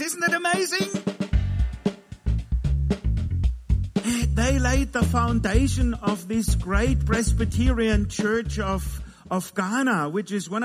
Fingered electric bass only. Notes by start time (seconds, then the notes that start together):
1.33 F#1
1.73 muted fingered electric bass stroke
2.12 muted fingered electric bass stroke
2.26 A1
2.52 muted fingered electric bass stroke
2.65 C#2
3.04 A1
3.17 E1
3.30 F1
3.70 F#1
4.10 muted fingered electric bass stroke
4.22 C#2
4.49 C#2
5.01 E2
5.28 A1
5.54 F#1
5.95 muted fingered electric bass stroke
6.34 muted fingered electric bass stroke
6.48 A1
6.74 muted fingered electric bass stroke
6.87 C#2
7.27 A1
7.40 E1
7.54 F1
7.93 F#1
8.33 muted fingered electric bass stroke
8.46 C#2
8.72 C#2
9.25 E2
9.52 A1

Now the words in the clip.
Isn't that amazing? They laid the foundation of this great Presbyterian church of, of Ghana, which is one